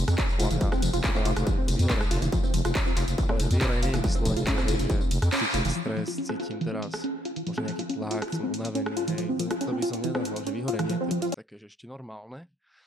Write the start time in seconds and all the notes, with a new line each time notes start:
0.08 F2, cross-stick, closed hi-hat, tambourine
0.18 C#4, kick, clap, closed hi-hat, tambourine
0.29 tambourine
0.40 F1 F4, open hi-hat, tambourine
0.51 F1 E3, closed hi-hat, tambourine
0.61 F3, kick, closed hi-hat, tambourine
0.72 C4, cross-stick, tambourine
0.82 F1 F3, open hi-hat, tambourine
0.93 F1 F4, closed hi-hat, tambourine
1.04 C#4, kick, clap, closed hi-hat, tambourine
1.15 C4, clap, tambourine
1.25 F1 F4, open hi-hat, tambourine
1.36 F1, cross-stick, closed hi-hat, tambourine
1.47 E3, kick, closed hi-hat, tambourine
1.58 C4
1.68 F1, open hi-hat, tambourine
1.79 F2, closed hi-hat, tambourine
1.90 C#4, kick, clap, closed hi-hat, tambourine
2.01 cross-stick, tambourine
2.11 F1 F4, open hi-hat, tambourine
2.22 F1 E3, closed hi-hat, tambourine
2.32 F3, kick, closed hi-hat, tambourine
2.43 C4, tambourine
2.54 F1 F3, open hi-hat, tambourine
2.65 F1 F4, cross-stick, closed hi-hat, tambourine
2.75 C#4, kick, clap, closed hi-hat, tambourine
2.86 C4, tambourine
2.97 F1 F4, clap, open hi-hat, tambourine
3.08 F1, closed hi-hat, tambourine
3.18 E3, kick, closed hi-hat, tambourine
3.29 C4, cross-stick
3.40 F1, open hi-hat, tambourine
3.51 F2, closed hi-hat, tambourine
3.61 C#4, kick, clap, closed hi-hat, tambourine
3.72 tambourine
3.82 F1 F4, open hi-hat, tambourine
3.94 F1 E3, cross-stick, closed hi-hat, tambourine
4.04 F3, kick, closed hi-hat, tambourine
4.15 C4, tambourine
4.25 F1 F3, kick, open hi-hat, tambourine
4.36 F1 F4, closed hi-hat, tambourine
4.47 C#4, kick, clap, closed hi-hat, tambourine
4.58 C4, cross-stick, clap, tambourine
4.68 F1 F4, open hi-hat, tambourine
4.79 F1, closed hi-hat, tambourine
4.90 E3, kick, closed hi-hat, tambourine
5.01 C4, tambourine
5.11 F1, open hi-hat, tambourine
5.22 F2, cross-stick, closed hi-hat, tambourine
5.32 C#4, clap, closed hi-hat, tambourine
5.44 tambourine
5.54 F1 F4, open hi-hat, tambourine
5.65 F1 E3, closed hi-hat, tambourine
5.75 F3, closed hi-hat
5.86 C4
5.97 F3, closed hi-hat
6.08 F4, closed hi-hat
6.18 C#4, closed hi-hat
6.29 C4, cross-stick
6.39 F4, closed hi-hat
6.51 closed hi-hat
6.61 E3, closed hi-hat
6.72 C4
6.82 closed hi-hat
6.94 cross-stick, closed hi-hat
7.04 C#4, closed hi-hat
7.25 F4, closed hi-hat
7.36 E3, closed hi-hat
7.46 F3, closed hi-hat
7.57 C4, cross-stick
7.68 F3, closed hi-hat
7.79 F4, closed hi-hat
7.89 C#4, closed hi-hat
8.00 C4
8.11 F4, closed hi-hat
8.22 cross-stick, closed hi-hat
8.32 E3, closed hi-hat
8.43 C4
8.54 closed hi-hat
8.65 closed hi-hat
8.75 C#4, closed hi-hat
8.86 cross-stick
8.97 F4, closed hi-hat
9.08 E3, closed hi-hat
9.18 F3, closed hi-hat
9.29 C4
9.39 F3, closed hi-hat
9.50 F4, cross-stick, closed hi-hat
9.61 C#4, closed hi-hat
9.72 C4
9.82 F4, closed hi-hat
9.93 closed hi-hat
10.04 E3, closed hi-hat
10.15 C4, cross-stick
10.25 closed hi-hat
10.36 closed hi-hat
10.47 C#4, closed hi-hat
10.68 F4, closed hi-hat
10.79 E3, cross-stick, closed hi-hat
10.89 F3, closed hi-hat
11.01 C4
11.11 F3, closed hi-hat
11.22 F4, closed hi-hat